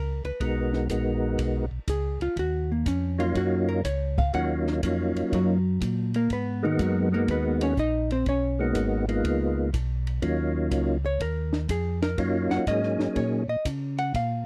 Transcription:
Already playing: tonewheel organ C#2, hollow-body jazz guitar A#4
0.24 tonewheel organ C#2, hollow-body jazz guitar B4, ride
0.40 tonewheel organ B1 G#3 B3 D#4 F#4 A#4, kick, ride
0.73 snare
0.89 tonewheel organ A#1 G#3 B3 D#4 F#4 A#4, kick, hi-hat pedal, ride
1.38 tonewheel organ B1, kick, ride
1.71 tonewheel organ B1
1.87 tonewheel organ C#2, hollow-body jazz guitar G#4, kick, hi-hat pedal, ride
2.20 tonewheel organ C#2, hollow-body jazz guitar F4, ride
2.36 tonewheel organ D#2, hollow-body jazz guitar F#4, kick, ride
2.72 hollow-body jazz guitar A#3
2.86 tonewheel organ F2, hollow-body jazz guitar C#4, kick, hi-hat pedal, ride
3.18 tonewheel organ F#3 A#3 C#4 D#4 F4, hollow-body jazz guitar F4, ride
3.35 tonewheel organ F#2, hollow-body jazz guitar F#4, kick, ride
3.69 hollow-body jazz guitar A#4
3.84 tonewheel organ C#2, hollow-body jazz guitar C#5, kick, hi-hat pedal, ride
4.18 hollow-body jazz guitar F5, kick, ride
4.33 tonewheel organ D#2 F#3 A#3 C#4 D#4 F4, hollow-body jazz guitar F#5, kick, ride
4.67 snare
4.83 tonewheel organ F2 F#3 A#3 C#4 D#4 F4, kick, hi-hat pedal, ride
5.15 tonewheel organ F2, ride
5.32 tonewheel organ F#2, hollow-body jazz guitar F#3 F#4, kick, ride
5.81 tonewheel organ A#2, kick, hi-hat pedal, ride
6.14 hollow-body jazz guitar A#3 A#4, ride
6.30 tonewheel organ G#2, hollow-body jazz guitar B3 B4, kick, ride
6.63 hollow-body jazz guitar D#3 D#4, tonewheel organ G#3 A#3 B3 D#4 F#4
6.79 tonewheel organ F#2, hollow-body jazz guitar F#3 F#4, kick, hi-hat pedal, ride
7.12 tonewheel organ G#3 A#3 B3 D#4 F#4, hollow-body jazz guitar A#3 A#4
7.28 tonewheel organ D#2, hollow-body jazz guitar B3 B4, kick, ride
7.61 hollow-body jazz guitar C#4 C#5, ride
7.77 tonewheel organ A#1, hollow-body jazz guitar D#4 D#5, kick, hi-hat pedal
8.11 hollow-body jazz guitar C4 C5, ride
8.26 tonewheel organ B1, hollow-body jazz guitar C#4 C#5, kick, ride
8.59 tonewheel organ G#3 A#3 B3 D#4 F#4
8.75 tonewheel organ G#1, kick, hi-hat pedal, ride
9.08 tonewheel organ G#3 A#3 B3 D#4 F4, ride
9.24 tonewheel organ C#2, kick, ride
9.73 tonewheel organ B1, kick, hi-hat pedal, ride
10.07 ride
10.22 tonewheel organ D#2 F#3 A#3 C#4 D#4 F4, kick, ride
10.71 tonewheel organ C#2, kick, hi-hat pedal, ride
11.06 hollow-body jazz guitar C#5
11.20 tonewheel organ D#2, hollow-body jazz guitar A#4, kick, ride
11.53 snare
11.69 tonewheel organ F2, hollow-body jazz guitar G#4, kick, hi-hat pedal, ride
12.02 hollow-body jazz guitar A#4, snare, ride
12.18 tonewheel organ F#2 F#3 A#3 C#4 D#4 F4, kick, ride
12.51 tonewheel organ F#2, hollow-body jazz guitar F#5, snare
12.66 tonewheel organ G#2 F#3 A#3 C#4 D#4 G#4, hollow-body jazz guitar D#5, kick, hi-hat pedal, ride
12.83 snare
13.00 tonewheel organ G#2, snare
13.16 tonewheel organ A#2, hollow-body jazz guitar C#5, kick, ride
13.48 tonewheel organ A#2, hollow-body jazz guitar D#5
13.65 tonewheel organ C#3, kick, hi-hat pedal, ride
13.98 hollow-body jazz guitar F#5, ride
14.14 tonewheel organ A#2, hollow-body jazz guitar F5, kick, ride

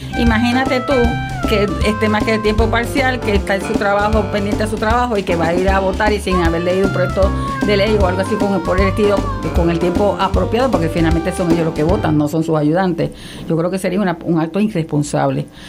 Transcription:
0.12 upright bass C2, harmonica G5, snare, ride
0.27 upright bass G2, kick, snare, ride
0.51 upright piano A#3 C4 D4 E4 A#4, harmonica G5, snare, ride
0.65 upright bass A#2, harmonica E5, snare, ride
0.90 upright bass A#2, harmonica C5 E5 G5, snare, ride
1.04 upright bass C2, kick, snare, ride
1.29 upright bass C2, harmonica E5, snare, ride
1.43 upright bass C2, snare, ride
1.68 upright bass C2, harmonica D5, snare, ride
1.81 upright bass G2, harmonica C5, kick, snare, ride
2.06 snare, ride
2.20 upright bass A#2, harmonica C5, snare, ride
2.44 upright bass F1, snare, ride
2.58 upright bass G1, tenor saxophone G3, kick, snare, ride
2.83 upright bass G1, tenor saxophone F3, snare, ride
2.97 upright bass G1, tenor saxophone D3, snare, ride
3.21 upright bass G1, upright piano G3 B3 D4 F4 A4, snare, ride
3.25 tenor saxophone G3
3.35 upright bass D2, kick, snare, ride
3.40 tenor saxophone F3
3.60 tenor saxophone D3, upright piano G3 B3 D4 F4 A4, snare, ride
3.74 upright bass F2, tenor saxophone D3, snare, ride
3.99 upright bass F2, snare, ride
4.12 upright bass G1, upright piano G3 B3 D4 F4 A4, kick, snare, ride
4.38 upright bass G1, snare, ride
4.52 upright bass G1, upright piano G3 B3 D4 F4 A4, snare, ride
4.77 upright bass G1, snare, ride
4.90 upright bass D2, kick, snare, ride
5.15 snare, ride
5.28 upright bass F2, upright piano G3 B3 D4 F4 A4, snare
5.43 snare
5.54 upright bass F2, snare
5.68 upright bass D2, upright piano F#3 C4 D4 E4 A4, kick, snare, crash, ride
5.92 upright bass D2, snare, ride
6.06 upright bass D2, snare, ride
6.31 upright bass D2, harmonica D5, snare, ride
6.45 upright bass A2, kick, snare, ride
6.70 snare, ride
6.83 upright bass C3, harmonica F5, snare, ride
7.08 upright bass D2, harmonica E5, snare, ride
7.22 upright bass C2, upright piano G3 C4 D4 E4 A#4, harmonica C#5, kick, snare, ride
7.48 upright bass C2, harmonica C5, snare, ride
7.61 upright bass C2, snare, ride
7.86 upright bass C2, upright piano G3 C4 D4 E4 A4, harmonica A#4, snare, ride
8.00 upright bass G2, harmonica A#4, kick, snare, ride
8.25 harmonica C5, snare, ride
8.39 upright bass A#2, harmonica A#4, snare, ride
8.65 upright bass F#1, harmonica C#5, snare, ride
8.78 upright bass G1, harmonica D5, kick, snare, ride
9.03 upright bass G1, upright piano G3 B3 D4 F4 A4, snare, ride
9.17 upright bass G1, snare, ride
9.32 harmonica C5
9.42 upright bass G1, tenor saxophone D3, snare, ride
9.56 upright bass D2, kick, snare, ride
9.81 tenor saxophone F3, upright piano G3 B3 D4 F4 B4, snare, ride
9.95 upright bass F2, snare, ride
10.20 upright bass F2, tenor saxophone G3, snare, ride
10.34 upright bass G1, tenor saxophone A#3, kick, snare, ride
10.59 upright bass G1, snare, ride
10.73 upright bass G1, tenor saxophone D4, snare, ride
10.97 upright bass G1, tenor saxophone G4, snare, ride
11.11 upright bass D2, kick, snare, ride
11.37 snare, ride
11.50 upright bass F2, upright piano G3 B3 D4 F4 A4, snare, ride
11.75 upright bass F2, snare, ride
11.89 upright bass G1, upright piano F3 B3 D4 E4 A4, tenor saxophone G4, kick, floor tom, ride bell

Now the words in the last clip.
Imagínate tú que esté más que de tiempo parcial, que está en su trabajo, pendiente de su trabajo y que va a ir a votar y sin haber leído un proyecto de ley o algo así con, por el estilo, con el tiempo apropiado, porque finalmente son ellos los que votan, no son sus ayudantes. Yo creo que sería un acto irresponsable.